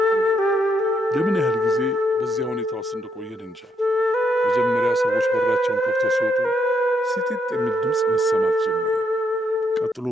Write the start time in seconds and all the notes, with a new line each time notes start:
Already playing: A4
0.38 G4
0.79 A4
3.79 A4
4.14 B4
5.08 C5
5.34 B4
5.73 C5
6.44 B4
7.52 A4